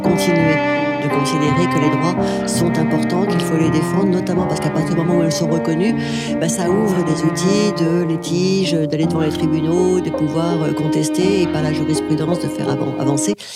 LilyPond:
<<
  \new Staff \with { instrumentName = "Violin" } { \time 6/8 \key f \dorian \tempo 4. = 55 r2. | r2. | r2. | r2. |
ees'2.~ | ees'2. | }
  \new Staff \with { instrumentName = "Upright piano" } { \time 6/8 \key f \dorian c,8 c8 ees8 aes'8 c8 ees'8 | c,8 c8 ees'8 aes'8 c8 ees'8 | d,8 d8 d'8 bes'8 d8 d'8 | d,8 d8 d'8 bes'8 d8 d'8 |
f,8 c'8 aes'8 c''8 aes'8 ees'8 | f,8 c'8 aes'8 c''8 aes'8 ees'8 | }
  \new Staff \with { instrumentName = "Cello" } { \time 6/8 \key f \dorian d'4. c'4. | bes4. f4 g8 | aes4. bes4. | f2~ f8 r8 |
r2. | r2. | }
>>